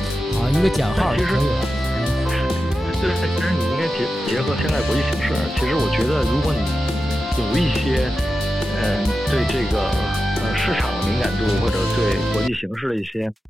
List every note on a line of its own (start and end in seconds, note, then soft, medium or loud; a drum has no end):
0.00 0.19 G1 loud
0.00 1.17 G2 medium
0.00 1.17 D3 medium
0.00 1.18 G3 medium
0.00 1.18 B3 medium
0.00 1.18 D4 medium
0.00 1.19 G4 medium
0.08 0.20 G3 medium
0.08 0.20 D4 medium
0.08 0.19 G4 medium
0.08 0.18 B4 medium
0.08 closed hi-hat medium
0.19 0.42 D4 soft
0.19 0.41 G4 medium
0.19 0.40 B4 medium
0.31 0.68 G1 medium
0.31 closed hi-hat medium
0.41 0.64 D4 soft
0.41 0.64 G4 soft
0.41 0.62 B4 soft
0.53 0.63 E4 medium
0.53 0.61 G4 medium
0.53 0.77 B4 medium
0.53 closed hi-hat medium
0.63 0.74 D4 soft
0.63 0.75 G4 soft
0.63 0.75 B4 soft
0.74 1.12 G1 medium
0.74 0.95 G3 medium
0.74 0.95 D4 medium
0.74 0.96 G4 medium
0.74 0.96 B4 medium
0.74 1.17 D5 medium
0.74 snare loud
0.74 closed hi-hat medium
0.96 1.07 G3 medium
0.96 1.08 D4 medium
0.96 1.07 G4 medium
0.96 1.05 B4 medium
0.96 kick medium
0.96 closed hi-hat medium
1.06 1.18 D4 soft
1.06 1.18 G4 soft
1.06 1.18 B4 medium
1.17 1.93 C2 loud
1.17 1.40 C3 medium
1.17 1.40 E3 medium
1.17 1.37 G3 medium
1.17 1.38 C4 medium
1.17 1.39 E4 medium
1.17 2.94 G4 medium
1.17 1.63 C5 medium
1.17 1.40 C5 medium
1.17 kick medium
1.17 closed hi-hat medium
1.38 1.60 G3 medium
1.38 1.61 C4 medium
1.38 1.61 E4 medium
1.38 1.61 C5 medium
1.38 closed hi-hat medium
1.61 1.84 C3 medium
1.61 1.84 E3 medium
1.61 1.81 G3 medium
1.61 1.82 C4 medium
1.61 1.83 E4 medium
1.61 1.84 C5 medium
1.61 2.05 E5 loud
1.61 snare loud
1.61 closed hi-hat medium
1.83 1.95 G3 medium
1.83 1.94 C4 medium
1.83 1.94 E4 medium
1.83 1.93 C5 medium
1.83 closed hi-hat medium
1.94 2.18 G3 soft
1.94 2.17 C4 soft
1.94 2.16 E4 soft
1.94 2.15 C5 medium
2.04 2.44 C2 medium
2.04 2.25 D5 loud
2.04 closed hi-hat medium
2.16 2.39 G3 soft
2.16 2.38 C4 soft
2.16 2.38 E4 soft
2.16 2.37 C5 medium
2.25 2.33 F4 medium
2.25 2.34 A4 medium
2.25 2.67 C5 medium
2.25 closed hi-hat medium
2.38 2.49 G3 soft
2.38 2.50 C4 soft
2.38 2.50 E4 soft
2.38 2.50 C5 soft
2.49 2.88 E2 medium
2.49 2.72 C3 medium
2.49 2.72 E3 medium
2.49 2.70 G3 medium
2.49 2.71 C4 medium
2.49 2.72 E4 medium
2.49 2.72 C5 medium
2.49 snare loud
2.49 closed hi-hat medium
2.70 2.83 G3 medium
2.70 2.82 C4 medium
2.70 2.82 E4 medium
2.70 3.39 A4 medium
2.70 2.81 C5 medium
2.70 kick medium
2.70 closed hi-hat medium
2.82 2.93 G3 soft
2.82 2.93 C4 soft
2.82 2.94 E4 soft
2.82 2.94 C5 medium
2.94 3.68 F2 medium
2.94 3.16 F3 medium
2.94 3.14 A3 medium
2.94 3.15 C4 medium
2.94 3.16 F4 medium
2.94 3.16 A4 medium
2.94 kick loud
2.94 closed hi-hat medium
3.16 3.37 A3 medium
3.16 3.38 C4 medium
3.16 3.37 F4 medium
3.16 3.38 A4 medium
3.16 closed hi-hat medium
3.37 3.60 F3 medium
3.37 3.58 A3 medium
3.37 3.59 C4 medium
3.37 3.60 F4 medium
3.37 3.60 A4 medium
3.37 3.57 C5 medium
3.37 snare loud
3.37 closed hi-hat medium
3.58 3.70 A3 medium
3.58 3.71 C4 medium
3.58 3.70 F4 medium
3.58 3.69 A4 medium
3.58 3.79 C5 medium
3.58 closed hi-hat medium
3.70 3.81 C4 soft
3.70 3.82 F4 soft
3.70 3.81 A4 medium
3.81 4.67 G2 medium
3.81 4.67 D3 medium
3.81 3.92 G3 medium
3.81 4.68 B3 medium
3.81 3.93 D4 medium
3.81 3.92 G4 medium
3.81 4.43 B4 medium
3.81 3.90 B4 medium
3.92 4.15 D4 soft
3.92 4.14 G4 soft
3.92 4.13 B4 soft
4.14 4.24 D4 soft
4.14 4.25 G4 soft
4.14 4.25 B4 soft
4.25 4.45 G3 medium
4.25 4.46 D4 medium
4.25 4.47 G4 medium
4.25 4.47 B4 medium
4.25 snare medium
4.37 high tom medium
4.46 4.58 G3 medium
4.46 4.58 D4 medium
4.46 4.58 G4 medium
4.46 4.57 B4 medium
4.46 mid tom medium
4.58 4.69 D4 soft
4.58 4.70 G4 soft
4.58 4.69 B4 medium
4.58 floor tom medium
4.68 5.43 D2 medium
4.68 4.80 D3 medium
4.68 4.80 A3 medium
4.68 4.80 C4 medium
4.68 4.80 F4 medium
4.68 4.79 C5 medium
4.68 5.30 D5 loud
4.68 kick loud
4.68 crash loud
4.80 4.91 C4 soft
4.80 4.91 F4 soft
4.80 4.91 C5 medium
4.91 5.12 A3 medium
4.91 5.13 C4 medium
4.91 5.13 F4 medium
4.91 5.14 C5 medium
4.91 closed hi-hat medium
5.12 5.35 D3 medium
5.12 6.88 F3 medium
5.12 5.33 A3 medium
5.12 5.34 C4 medium
5.12 5.35 F4 medium
5.12 5.35 C5 medium
5.12 snare loud
5.12 closed hi-hat medium
5.34 5.45 A3 medium
5.34 5.46 C4 medium
5.34 5.45 F4 medium
5.34 5.44 C5 medium
5.34 closed hi-hat medium
5.46 5.78 C4 soft
5.46 5.78 F4 soft
5.46 5.78 C5 soft
5.56 6.22 D4 medium
5.56 6.45 C5 medium
5.56 kick medium
5.56 closed hi-hat medium
5.78 5.97 A1 medium
5.78 5.98 A3 medium
5.78 5.99 C4 medium
5.78 5.99 F4 medium
5.78 6.87 A4 medium
5.78 6.00 C5 medium
5.78 closed hi-hat medium
5.99 6.19 D2 medium
5.99 6.21 D3 medium
5.99 6.19 A3 medium
5.99 6.20 C4 medium
5.99 6.20 F4 medium
5.99 6.21 C5 medium
5.99 snare loud
5.99 closed hi-hat medium
6.20 6.41 D2 medium
6.20 6.32 A3 medium
6.20 6.32 C4 medium
6.20 7.31 D4 medium
6.20 6.31 F4 medium
6.20 6.30 C5 medium
6.20 kick medium
6.20 closed hi-hat medium
6.31 6.42 C4 soft
6.31 6.42 F4 medium
6.31 6.43 C5 medium
6.43 7.18 D2 medium
6.43 6.54 D3 medium
6.43 6.54 A3 medium
6.43 6.54 C4 medium
6.43 6.53 F4 medium
6.43 6.52 C5 medium
6.43 6.59 D5 medium
6.43 kick loud
6.43 closed hi-hat medium
6.53 6.65 C4 soft
6.53 6.65 F4 soft
6.53 6.65 C5 medium
6.58 6.64 E5 medium
6.63 6.87 A3 medium
6.63 6.87 C4 medium
6.63 6.87 F4 medium
6.63 7.51 F5 loud
6.63 closed hi-hat medium
6.67 6.88 C5 medium
6.87 7.09 D3 medium
6.87 8.22 F3 medium
6.87 7.07 A3 medium
6.87 7.09 C4 medium
6.87 7.09 F4 medium
6.87 7.10 C5 medium
6.87 snare loud
6.87 closed hi-hat medium
7.08 7.20 A3 medium
7.08 7.20 C4 medium
7.08 7.19 F4 medium
7.08 7.18 C5 medium
7.08 closed hi-hat medium
7.19 7.51 C4 soft
7.19 7.51 F4 medium
7.19 7.52 C5 medium
7.31 7.97 D4 medium
7.31 kick medium
7.31 closed hi-hat loud
7.51 7.72 A1 medium
7.51 7.74 A3 medium
7.51 7.73 C4 medium
7.51 7.74 F4 medium
7.51 8.18 A4 medium
7.51 7.74 C5 medium
7.51 closed hi-hat medium
7.74 7.93 D2 medium
7.74 7.96 D3 medium
7.74 7.94 A3 medium
7.74 7.96 C4 loud
7.74 7.96 F4 loud
7.74 7.97 C5 loud
7.74 snare loud
7.74 closed hi-hat medium
7.96 8.15 G#1 medium
7.96 8.07 A3 medium
7.96 8.07 C4 medium
7.96 9.05 D4 medium
7.96 8.06 F4 medium
7.96 8.05 C5 medium
7.96 kick medium
7.96 closed hi-hat medium
8.06 8.18 C4 soft
8.06 8.18 F4 medium
8.06 8.18 C5 medium
8.17 8.92 G1 loud
8.17 9.28 G2 medium
8.17 8.29 G3 medium
8.17 8.29 D4 medium
8.17 8.28 F4 medium
8.17 8.27 B4 medium
8.17 9.01 D5 medium
8.17 kick loud
8.17 closed hi-hat medium
8.28 8.38 D4 soft
8.28 8.39 F4 medium
8.28 8.40 B4 medium
8.39 8.59 G3 medium
8.39 8.59 D4 medium
8.39 8.60 F4 medium
8.39 8.61 B4 medium
8.39 closed hi-hat medium
8.60 9.71 F3 medium
8.60 8.81 G3 medium
8.60 8.82 D4 medium
8.60 8.82 F4 medium
8.60 8.83 B4 medium
8.60 snare loud
8.60 closed hi-hat medium
8.82 8.94 G3 medium
8.82 8.94 D4 medium
8.82 8.93 F4 medium
8.82 8.92 B4 medium
8.82 closed hi-hat medium
8.93 9.27 D4 soft
8.93 9.27 F4 soft
8.93 9.27 B4 soft
9.05 9.71 B3 medium
9.05 9.28 B4 medium
9.05 kick medium
9.05 closed hi-hat medium
9.26 9.45 D2 medium
9.26 9.47 G3 medium
9.26 9.48 D4 medium
9.26 9.49 F4 medium
9.26 10.36 G4 medium
9.26 9.49 B4 medium
9.26 9.40 D5 medium
9.26 closed hi-hat medium
9.38 9.53 E5 medium
9.48 9.67 G1 medium
9.48 9.68 G3 medium
9.48 9.69 D4 medium
9.48 9.69 F4 medium
9.48 9.70 B4 loud
9.48 9.63 F5 loud
9.48 snare loud
9.48 closed hi-hat medium
9.64 9.74 F5 medium
9.69 9.89 G1 medium
9.69 9.81 G3 medium
9.69 10.79 B3 medium
9.69 9.81 D4 medium
9.69 9.81 F4 medium
9.69 9.80 B4 medium
9.69 11.24 G5 loud
9.69 kick medium
9.69 closed hi-hat medium
9.81 9.91 D4 soft
9.81 9.92 F4 medium
9.81 9.92 B4 medium
9.92 10.67 G1 loud
9.92 11.02 G2 medium
9.92 10.03 G3 medium
9.92 10.03 D4 medium
9.92 10.04 F4 medium
9.92 10.02 B4 medium
9.92 kick loud
9.92 closed hi-hat medium
10.04 10.14 D4 soft
10.04 10.15 F4 medium
10.04 10.14 B4 medium
10.14 10.35 G3 medium
10.14 10.35 D4 medium
10.14 10.35 F4 medium
10.14 10.36 B4 medium
10.14 closed hi-hat medium
10.36 11.45 F3 medium
10.36 10.56 G3 loud
10.36 10.57 D4 medium
10.36 10.58 F4 loud
10.36 10.79 A4 medium
10.36 10.58 B4 loud
10.36 snare loud
10.36 closed hi-hat loud
10.57 10.69 G3 medium
10.57 10.69 D4 medium
10.57 10.68 F4 medium
10.57 10.67 B4 medium
10.57 closed hi-hat medium
10.68 11.01 D4 medium
10.68 11.01 F4 medium
10.68 11.01 B4 medium
10.80 11.44 B3 medium
10.80 11.22 D5 medium
10.80 kick medium
10.80 closed hi-hat medium
11.01 11.21 F1 medium
11.01 11.21 G3 medium
11.01 11.23 D4 medium
11.01 11.23 F4 medium
11.01 11.67 G4 medium
11.01 11.24 B4 medium
11.01 closed hi-hat medium
11.23 11.43 G1 medium
11.23 11.43 G3 medium
11.23 11.44 D4 medium
11.23 11.45 F4 loud
11.23 11.56 B4 medium
11.23 11.46 B4 loud
11.23 snare loud
11.23 closed hi-hat medium
11.45 11.65 A1 medium
11.45 11.56 G3 medium
11.45 11.67 B3 medium
11.45 11.56 D4 medium
11.45 11.56 F4 medium
11.45 11.55 B4 medium
11.45 snare medium
11.56 11.68 D4 soft
11.56 11.67 F4 medium
11.56 11.67 B4 medium
11.56 floor tom medium
11.66 12.42 A1 loud
11.66 11.89 A2 medium
11.66 11.89 E3 medium
11.66 11.87 A3 medium
11.66 11.88 C4 medium
11.66 11.89 E4 medium
11.66 12.35 C5 loud
11.66 11.90 C5 medium
11.66 kick loud
11.66 crash loud
11.88 12.10 A3 medium
11.88 12.10 C4 medium
11.88 12.10 E4 medium
11.88 12.10 C5 medium
11.88 ride medium
12.10 12.21 A2 medium
12.10 12.21 E3 medium
12.10 12.22 A3 medium
12.10 12.22 C4 medium
12.10 12.21 E4 medium
12.10 12.20 C5 medium
12.10 kick medium
12.10 snare loud
12.10 ride loud
12.22 12.31 A3 soft
12.22 12.32 C4 soft
12.22 12.32 E4 medium
12.22 12.33 C5 medium
12.32 12.43 A3 medium
12.32 12.44 C4 medium
12.32 12.43 E4 medium
12.32 12.42 C5 medium
12.32 12.48 E5 loud
12.32 ride medium
12.43 12.48 E4 medium
12.43 12.48 C5 soft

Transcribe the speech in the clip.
好一个减号就可以了啊。对，其实你应该结结合现在国际形势，其实我觉得如果你有一些。嗯，对这个呃市场的敏感度，或者对国际形势的一些